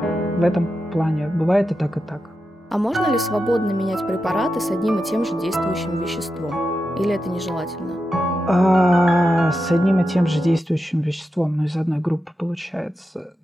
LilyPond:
\new Staff \with { instrumentName = "Grand piano" } { \time 4/4 \key a \major \tempo 4 = 93 << { gis2.~ gis8 r8 | <fis'' cis''' fis'''>4. <e'' e'''>8 <cis'' a'' cis'''>4 <d'' d'''>4 | <e'' b'' e'''>4. <cis'' gis'' cis'''>4. <b' gis'' b''>4 | <cis'' gis'' cis'''>4 <eis'' eis'''>16 <fis'' fis'''>16 <gis'' gis'''>8 <eis'' cis''' eis'''>2 | } \\ { <e, gis' b' gis''>1 | a,16 cis'16 e'16 a'8 cis'16 e'16 a'16 e16 cis'16 e'16 a'8 cis'16 e'16 a'16 | e,16 b16 e'16 gis'8 b16 e'16 gis'16 b,16 b16 e'16 gis'8 b16 e'16 gis'16 | eis,16 b16 cis'16 gis'8 b16 cis'16 gis'16 eis,16 b16 cis'16 gis'8 b16 cis'16 gis'16 | } >> }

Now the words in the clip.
в этом плане бывает и так, и так. А можно ли свободно менять препараты с одним и тем же действующим веществом? Или это нежелательно? А, с одним и тем же действующим веществом, но из одной группы получается.